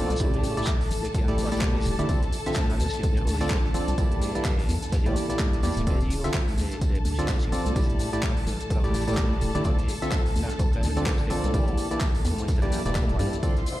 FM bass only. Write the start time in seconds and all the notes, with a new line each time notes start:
0.10 C2
0.91 A1
1.38 A1
1.85 E1
1.99 G1
2.80 D2
3.27 D2
3.74 A1
3.88 C2
4.69 E2
5.63 E2
5.77 D1
6.58 D2
7.05 D2
7.52 A1
7.66 C2
8.47 A1
8.94 A1
9.41 E1
9.55 G1
10.36 D2
10.83 D2
11.30 A1
11.44 C2
12.25 E2
12.86 E1
13.09 E1
13.19 G2